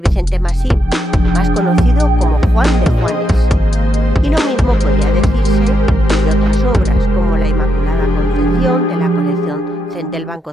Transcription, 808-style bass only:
\new Staff \with { instrumentName = "808-style bass" } { \clef bass \time 4/4 \key f \dorian \tempo 4 = 139 f,,4. f,,8 r8 f,,4 r8 | bes,,4. bes,,4 bes,8 r8 bes,,8 | aes,,4. aes,,8 r8 aes,,4. | aes,,4. aes,,2 aes,,8 |
f,,1 | r1 | }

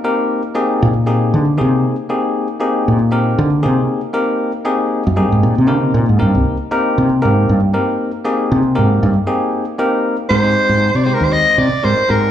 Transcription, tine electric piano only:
\new Staff \with { instrumentName = "Tine electric piano" } { \time 4/4 \key aes \lydian \tempo 4 = 117 <bes c' ees' g' bes'>8. r16 <bes c' ees' g' aes'>8. r16 <bes c' ees' g' aes'>8. r16 <bes c' ees' g' aes'>8. r16 | <bes c' ees' g' aes'>8. r16 <bes c' ees' g' aes'>8. r16 <bes c' ees' g' bes'>8. r16 <bes c' ees' g' aes'>8. r16 | <bes c' ees' g' bes'>8. r16 <bes c' ees' g' aes'>8. r16 <bes c' ees' g' aes'>8. r16 <bes c' ees' g' bes'>8. r16 | <bes c' ees' g' bes'>8. r16 <bes c' ees' g' bes'>8. r16 <bes c' ees' g' bes'>8. r16 <bes c' ees' g' bes'>8. r16 |
<bes c' ees' g' aes'>8. r16 <bes c' ees' g' bes'>8. r16 <bes c' ees' g' aes'>8. r16 <bes c' ees' g' bes'>8. r16 | <aes c' ees' g' bes'>16 <aes c' ees' g' c''>4 r16 <aes c' ees' g' c''>4 r8 <aes c' ees' g' bes'>16 r16 <aes c' ees' g' bes'>16 r16 | }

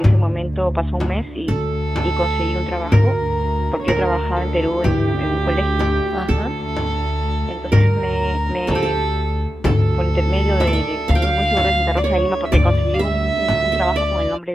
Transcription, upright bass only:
\new Staff \with { instrumentName = "Upright bass" } { \clef bass \time 10/8 \tempo 4 = 62 d,4. d,4. d,4 d,4 | d,4. d,4. d,4 d,4 | d,4. d,4. d,4 d,4 | }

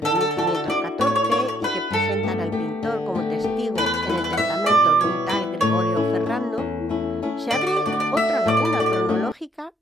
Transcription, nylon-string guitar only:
\new Staff \with { instrumentName = "Nylon-string guitar" } { \time 6/8 \key d \major \tempo 4. = 64 d8 <d' e' fis'>8 <d' e' fis'>8 a,8 <d' e' fis'>8 <d' e' fis'>8 | g,8 <a b g'>8 <a b g'>8 d8 <a b g'>8 <a b g'>8 | e,8 <g b e'>8 <g b e'>8 b,8 <g b e'>8 <g b e'>8 | a,8 <a cis' e'>8 <a cis' e'>8 e,8 <a cis' e'>8 <a cis' e'>8 |
d8 <a d' fis'>8 <a d' fis'>8 a,8 <a d' fis'>8 <a d' fis'>8 | }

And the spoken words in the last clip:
de 1514 y que presentan al pintor como testigo en el testamento de un tal Gregorio Ferrando, se abre otra laguna cronológica